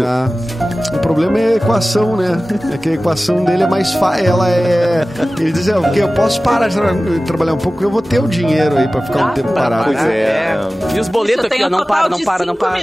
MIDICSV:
0, 0, Header, 1, 2, 480
1, 0, Start_track
1, 0, Key_signature, -5, "minor"
1, 0, Tempo, 678733
1, 183, Time_signature, 4, 2, 24, 8
1, 2103, Tempo, 643777
1, 6423, Tempo, 685714
1, 8065, End_track
2, 0, Start_track
2, 0, Title_t, "Felt piano"
2, 0, Program_c, 0, 0
2, 181, Note_on_c, 0, 46, 44
2, 304, Control_c, 0, 64, 127
2, 421, Note_on_c, 0, 53, 35
2, 428, Note_on_c, 0, 77, 69
2, 549, Note_on_c, 0, 75, 62
2, 552, Note_off_c, 0, 77, 0
2, 660, Note_on_c, 0, 73, 68
2, 667, Note_on_c, 0, 58, 38
2, 673, Note_off_c, 0, 75, 0
2, 840, Note_off_c, 0, 73, 0
2, 851, Note_on_c, 0, 73, 43
2, 906, Note_off_c, 0, 73, 0
2, 906, Note_on_c, 0, 72, 62
2, 909, Note_on_c, 0, 61, 36
2, 1122, Note_off_c, 0, 46, 0
2, 1127, Note_off_c, 0, 53, 0
2, 1135, Note_off_c, 0, 58, 0
2, 1140, Note_on_c, 0, 73, 59
2, 1142, Note_off_c, 0, 61, 0
2, 1146, Note_on_c, 0, 46, 54
2, 1155, Note_off_c, 0, 72, 0
2, 1155, Note_on_c, 0, 66, 41
2, 1159, Control_c, 0, 64, 0
2, 1275, Control_c, 0, 64, 127
2, 1388, Note_on_c, 0, 54, 40
2, 1625, Note_on_c, 0, 58, 39
2, 1835, Note_off_c, 0, 73, 0
2, 1861, Note_on_c, 0, 61, 46
2, 2071, Note_off_c, 0, 46, 0
2, 2076, Note_off_c, 0, 66, 0
2, 2080, Note_off_c, 0, 54, 0
2, 2085, Note_off_c, 0, 58, 0
2, 2091, Note_off_c, 0, 61, 0
2, 2096, Note_on_c, 0, 44, 49
2, 2112, Control_c, 0, 64, 0
2, 2230, Control_c, 0, 64, 127
2, 2337, Note_on_c, 0, 75, 73
2, 2341, Note_on_c, 0, 51, 42
2, 2464, Note_off_c, 0, 75, 0
2, 2464, Note_on_c, 0, 78, 76
2, 2575, Note_off_c, 0, 78, 0
2, 2580, Note_on_c, 0, 60, 42
2, 2580, Note_on_c, 0, 77, 79
2, 2802, Note_off_c, 0, 77, 0
2, 2819, Note_on_c, 0, 63, 42
2, 2828, Note_on_c, 0, 75, 74
2, 3028, Note_off_c, 0, 44, 0
2, 3037, Note_off_c, 0, 51, 0
2, 3044, Note_off_c, 0, 60, 0
2, 3052, Note_off_c, 0, 63, 0
2, 3059, Note_on_c, 0, 46, 57
2, 3070, Control_c, 0, 64, 0
2, 3070, Note_on_c, 0, 65, 43
2, 3071, Note_off_c, 0, 75, 0
2, 3071, Note_on_c, 0, 73, 52
2, 3187, Control_c, 0, 64, 127
2, 3297, Note_on_c, 0, 53, 39
2, 3536, Note_on_c, 0, 58, 39
2, 3752, Note_off_c, 0, 73, 0
2, 3772, Note_on_c, 0, 61, 45
2, 3986, Note_off_c, 0, 46, 0
2, 3991, Note_off_c, 0, 65, 0
2, 3992, Note_off_c, 0, 53, 0
2, 4000, Note_off_c, 0, 58, 0
2, 4006, Note_off_c, 0, 61, 0
2, 4014, Note_on_c, 0, 42, 52
2, 4023, Control_c, 0, 64, 0
2, 4138, Control_c, 0, 64, 127
2, 4237, Note_on_c, 0, 77, 83
2, 4249, Note_on_c, 0, 49, 43
2, 4358, Note_on_c, 0, 75, 72
2, 4370, Note_off_c, 0, 77, 0
2, 4478, Note_on_c, 0, 73, 83
2, 4490, Note_on_c, 0, 58, 44
2, 4492, Note_off_c, 0, 75, 0
2, 4712, Note_off_c, 0, 73, 0
2, 4721, Note_on_c, 0, 70, 77
2, 4738, Note_on_c, 0, 61, 47
2, 4951, Note_off_c, 0, 42, 0
2, 4954, Note_off_c, 0, 70, 0
2, 4957, Note_off_c, 0, 49, 0
2, 4963, Note_off_c, 0, 58, 0
2, 4964, Note_on_c, 0, 72, 64
2, 4974, Note_off_c, 0, 61, 0
2, 4974, Note_on_c, 0, 69, 46
2, 4977, Note_on_c, 0, 41, 61
2, 4991, Control_c, 0, 64, 0
2, 5121, Control_c, 0, 64, 127
2, 5217, Note_on_c, 0, 48, 45
2, 5459, Note_on_c, 0, 57, 42
2, 5664, Note_off_c, 0, 72, 0
2, 5694, Note_on_c, 0, 60, 47
2, 5906, Note_off_c, 0, 69, 0
2, 5909, Note_off_c, 0, 41, 0
2, 5916, Note_off_c, 0, 48, 0
2, 5924, Note_off_c, 0, 57, 0
2, 5929, Note_off_c, 0, 60, 0
2, 5932, Note_on_c, 0, 46, 54
2, 5951, Control_c, 0, 64, 0
2, 6075, Control_c, 0, 64, 127
2, 6173, Note_on_c, 0, 53, 40
2, 6174, Note_on_c, 0, 75, 68
2, 6288, Note_on_c, 0, 78, 73
2, 6302, Note_off_c, 0, 75, 0
2, 6416, Note_on_c, 0, 61, 40
2, 6419, Note_on_c, 0, 77, 81
2, 6420, Note_off_c, 0, 78, 0
2, 6637, Note_off_c, 0, 77, 0
2, 6649, Note_on_c, 0, 65, 42
2, 6654, Note_on_c, 0, 75, 70
2, 6878, Note_off_c, 0, 53, 0
2, 6889, Note_on_c, 0, 53, 45
2, 6892, Note_on_c, 0, 73, 59
2, 6894, Note_on_c, 0, 68, 39
2, 6897, Note_off_c, 0, 75, 0
2, 7344, Note_off_c, 0, 61, 0
2, 7589, Note_off_c, 0, 65, 0
2, 7593, Note_off_c, 0, 73, 0
2, 7612, Note_on_c, 0, 73, 52
2, 7830, Note_off_c, 0, 46, 0
2, 7833, Note_off_c, 0, 53, 0
2, 7836, Note_off_c, 0, 68, 0
2, 7850, Note_on_c, 0, 75, 61
2, 7861, Note_on_c, 0, 39, 51
2, 7865, Note_off_c, 0, 73, 0
2, 7865, Note_on_c, 0, 66, 48
2, 7870, Control_c, 0, 64, 0
2, 8011, Control_c, 0, 64, 127
2, 8065, Note_off_c, 0, 39, 0
2, 8065, Note_off_c, 0, 66, 0
2, 8065, Note_off_c, 0, 75, 0
2, 8065, End_track
0, 0, End_of_file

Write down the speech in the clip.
Já. O problema é a equação, né? É que a equação dele é mais fácil. Ela é. Ele diz, é, que eu posso parar de tra- trabalhar um pouco, eu vou ter o dinheiro aí pra ficar um Dá, tempo dá, parado. Pois é. E os boletos aqui, um não para, não para, não cinco para.